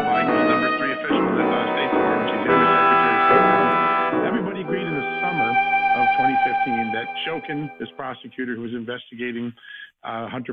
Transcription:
Already playing: violin F#5
0.01 double bass A1
0.08 grand piano G#1
0.14 grand piano A1, violin E5
0.22 grand piano A#1
0.28 double bass B1, grand piano B1 B2 D#3 A3 B3 F#4, violin D#5
1.10 double bass F#1, grand piano F#1 F#2 D#3 A3 B3 F#4, bandoneon C4
1.37 double bass B1, grand piano B1 B2 D#3 A3 B3 F#4, bandoneon D#3 F#3 B3
1.92 double bass F#1, grand piano F#1 F#2 D#3 A3 B3 F#4
2.20 double bass D2
2.27 grand piano C#2
2.34 grand piano D2
2.41 grand piano D#2
2.47 double bass E2, grand piano E2 E3 G3 B3 G4, bandoneon G3 B3 E4
3.30 double bass B1, grand piano B1 B2 E3 G3 B3 G4
3.57 grand piano E2 E3 G3 B3 G4, double bass E2
4.12 grand piano B1 B2 D#3 A3 B3 F#4, double bass B1
4.68 grand piano E2 B3 E4 G4, double bass E2, violin G5

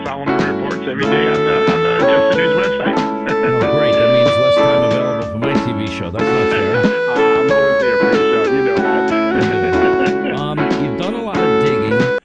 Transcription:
Already playing: upright bass F#1
0.06 kick, closed hi-hat
0.26 upright piano A3 C#4 E4 F#4, muted upright bass stroke, kick
0.39 upright bass G1, snare, closed hi-hat
0.71 closed hi-hat
1.00 upright bass D2, upright piano A3 C#4 E4, alto saxophone G#4, kick, closed hi-hat
1.05 upright piano F4, alto saxophone A4
1.11 upright piano F#4
1.34 kick, closed hi-hat
1.56 kick
1.67 upright bass E2, snare, closed hi-hat
1.99 upright piano A3 C#4 E4 G4, closed hi-hat
2.03 alto saxophone C#5
2.08 upright piano A4
2.19 kick
2.32 upright bass C#2, alto saxophone B4, closed hi-hat
2.64 closed hi-hat
2.84 upright piano A3 C#4 E4 G4, muted upright bass stroke
2.93 upright piano A4, snare, closed hi-hat
2.97 upright bass C#2
3.29 alto saxophone A4, closed hi-hat
3.60 upright bass D2, upright piano C#3 A3 E4 F#4, alto saxophone D5, kick, closed hi-hat
3.92 kick, closed hi-hat
4.26 upright bass E2, snare, closed hi-hat
4.56 upright piano C#3 A3 E4 A4, closed hi-hat
4.77 kick
4.90 upright bass D2, closed hi-hat
5.22 kick, closed hi-hat
5.42 upright piano A3 C#4 E4 G#4, muted upright bass stroke, kick
5.51 upright piano A4
5.55 upright bass F#2, snare, closed hi-hat
5.87 closed hi-hat
6.17 upright bass D2, upright piano A3 C#4 E4 F4, alto saxophone A4, kick, crash
6.27 upright piano F#4
6.50 kick, closed hi-hat
6.72 alto saxophone B4, kick
6.83 upright bass E2, snare, closed hi-hat
7.15 upright piano A3 C#4 E4 A4, alto saxophone A4, closed hi-hat
7.36 kick
7.48 upright bass C#2, alto saxophone C#5, closed hi-hat
7.80 alto saxophone B4, closed hi-hat
8.00 upright piano A3 C#4 E4 F#4, muted upright bass stroke
8.13 upright bass C#2, alto saxophone A4, snare, closed hi-hat
8.45 alto saxophone G4, closed hi-hat
8.76 upright bass D2, upright piano A3 C#4 E4 G4, alto saxophone F#4, kick, closed hi-hat
8.85 upright piano A4
9.08 alto saxophone E4, kick, closed hi-hat
9.31 alto saxophone F#4
9.41 upright bass E2, snare, closed hi-hat
9.72 upright piano A3 C#4 E4 F4, closed hi-hat
9.82 upright piano F#4
9.93 kick
10.06 upright bass C#2, closed hi-hat
10.37 kick, closed hi-hat
10.57 upright piano A3 C#4 E4 F#4, muted upright bass stroke, kick
10.70 upright bass C#2, snare, closed hi-hat
11.03 closed hi-hat
11.33 upright bass D2, upright piano A3 C#4 E4 F#4, kick, closed hi-hat
11.38 alto saxophone A4
11.66 kick, closed hi-hat
11.88 alto saxophone B4, kick
12.00 upright bass C#2, snare, closed hi-hat

